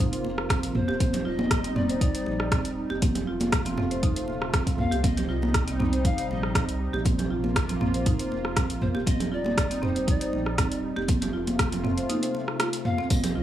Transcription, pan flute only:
0.75 1.22 C5 loud
1.26 1.77 D#5 loud
1.76 2.01 D5 loud
2.01 2.73 D5 medium
4.79 5.05 F5 loud
5.04 5.28 D#5 loud
5.28 5.75 D#5 medium
6.05 6.28 F5 loud
6.30 6.77 D#5 loud
8.82 8.88 C5 medium
9.07 9.33 D#5 loud
9.32 9.82 D5 loud
9.83 10.06 C5 medium
10.08 10.80 D5 medium
12.85 13.12 F5 loud
13.10 13.35 D#5 loud
13.36 13.43 D#5 loud

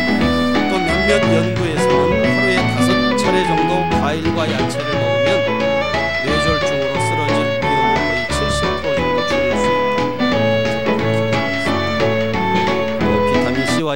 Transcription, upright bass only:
0.00 0.20 F#2 loud
0.21 0.54 E2 medium
0.55 0.87 D2 medium
0.88 1.21 C#2 medium
1.22 1.55 A1 loud
1.56 1.89 E1 medium
1.90 2.22 F#1 medium
2.23 2.56 B1 loud
2.57 2.89 A1 loud
2.90 3.23 C#2 medium
3.24 3.57 D2 medium
3.57 3.90 E2 medium
3.91 4.24 F#2 medium
4.25 4.57 G#2 medium
4.59 4.91 B2 medium
4.92 5.46 A1 medium
5.60 6.14 E2 medium
6.27 6.81 D2 loud
6.95 7.48 A1 medium
7.62 8.16 D2 medium
8.29 8.58 C#2 medium
8.63 8.92 D2 medium
8.96 9.23 E2 medium
9.30 9.59 D2 medium
9.64 9.93 C#2 medium
9.98 10.26 B1 medium
10.31 10.58 A1 medium
10.65 10.94 B1 medium
10.99 11.27 A1 medium
11.32 11.61 G#1 medium
11.66 11.93 F#1 loud
12.00 12.28 A1 medium
12.33 12.62 G#1 medium
12.67 12.95 F#1 medium
13.00 13.54 E1 loud
13.67 13.80 B1 medium

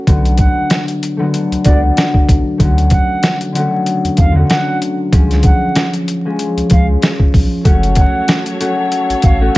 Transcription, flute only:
0.38 0.85 F#5 medium
1.64 1.80 D5 medium
2.91 3.38 F#5 medium
4.18 4.34 F5 medium
4.50 4.78 F#5 medium
5.44 5.90 F#5 medium
6.72 6.87 F5 medium
7.97 8.43 F#5 medium
9.23 9.39 F5 medium
9.54 9.58 F#5 medium

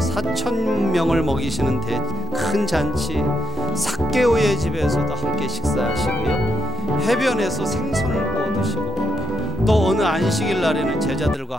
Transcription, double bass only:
1.08 1.16 C2 medium
1.28 1.36 D2 loud
1.59 1.67 A1 medium
2.74 2.82 D2 medium
2.94 3.02 D2 medium
3.15 3.23 D2 loud
3.26 3.34 D3 medium
3.99 4.07 D2 loud
4.31 4.39 D2 medium
4.40 4.48 D3 medium
4.60 4.68 D2 loud
4.81 4.89 D2 loud
4.92 5.00 D3 medium
5.64 5.72 D2 loud
5.96 6.04 D2 medium
6.06 6.14 D3 medium
6.27 6.35 D2 loud
6.37 6.45 A1 medium
6.89 6.97 D3 medium
7.93 8.01 G1 loud
8.04 8.12 D2 medium
8.56 8.64 G2 medium
9.59 9.67 A1 loud
9.70 9.78 E2 medium
10.21 10.29 A2 medium
11.25 11.33 D2 loud

